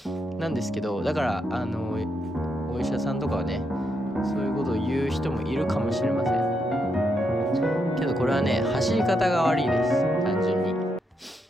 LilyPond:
<<
  \new Staff \with { instrumentName = "Grand piano" } { \time 6/8 \key fis \major \tempo 4. = 88 cis'2. | dis'2. | cis'2. | dis'2. |
cis''8. dis''16 cis''8 fis''4 eis''8 | dis''8 cis''4 b'4. | cis''8. dis''16 cis''8 fis''4 eis''8 | dis''8 cis''4 ais'4. | }
  \new Staff \with { instrumentName = "Grand piano" } { \clef bass \time 6/8 \key fis \major fis,4 gis,4 eis,4 | fis,4 eis,4 dis,4 | cis,4 dis,4 bis,,4 | cis,4 eis,4 dis,4 |
fis,16 gis,16 ais,16 b,16 cis16 b,16 ais,8. b,16 cis16 fis,16 | gis,8. ais,16 b,16 cis16 dis16 eis16 dis16 cis16 b,16 ais,16 | fis,16 gis,16 ais,16 b,16 ais,16 gis,16 ais,8. b,16 cis16 b,16 | ais,16 b,16 cis16 dis16 eis16 fis4.~ fis16 | }
>>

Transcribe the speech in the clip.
なんですけどだからあのお医者さんとかはねそういうことを言う人もいるかもしれません。けどこれはね走り方が悪いです。単純に。